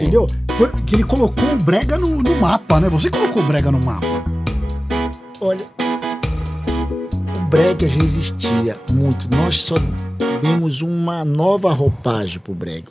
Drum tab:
HH |xxx-xxxxxxxxxxx-|xxx-xxxxxxxxxxx-|xxx-xxxxxxxxxxx-|
SD |----r-----r-r---|----r-----r-r---|----r-----r-r---|
BD |----o-------o---|----o-------o---|----o-------o---|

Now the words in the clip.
Entendeu? Foi que ele colocou o Brega no, no mapa, né? Você colocou o Brega no mapa. Olha, o brega já existia muito. Nós só demos uma nova roupagem para o brega.